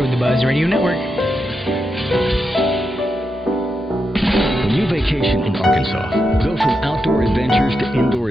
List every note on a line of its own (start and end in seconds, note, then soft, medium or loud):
0.00 2.15 G1 soft
0.00 0.74 G3 soft
0.00 0.74 B3 soft
0.00 0.74 D4 soft
0.00 0.72 D5 soft
0.00 0.25 E5 medium
0.00 0.26 G5 medium
0.25 0.72 D2 soft
0.25 0.72 E5 medium
0.72 1.63 G3 soft
0.72 1.63 B3 soft
0.72 1.63 D4 soft
0.72 1.19 D5 medium
1.18 2.12 C5 medium
1.66 2.08 G3 soft
1.66 2.09 B3 soft
1.66 2.09 D4 soft
2.10 2.56 B1 soft
2.10 2.56 B4 medium
2.55 3.42 G3 soft
2.55 3.42 B3 soft
2.55 3.42 D4 soft
2.55 3.00 E5 medium
2.98 5.19 D5 medium
3.46 3.86 G3 soft
3.46 3.87 B3 soft
3.46 3.87 D4 soft
3.90 4.32 B1 soft
4.33 5.16 G3 soft
4.33 5.17 B3 soft
4.33 5.17 D4 soft
5.20 5.62 G3 soft
5.20 5.62 B3 soft
5.20 5.62 D4 soft
5.64 6.13 C2 medium
5.64 6.13 F#5 medium
6.12 7.03 G3 soft
6.12 7.03 A3 soft
6.12 7.03 E4 soft
6.12 6.61 E5 medium
6.60 7.51 A5 medium
7.07 7.47 G3 soft
7.07 7.48 A3 soft
7.07 7.48 E4 soft
7.50 7.95 C#2 medium
7.50 8.15 F#5 medium
7.96 8.15 G3 soft
7.96 8.15 A#3 soft
7.96 8.15 E4 soft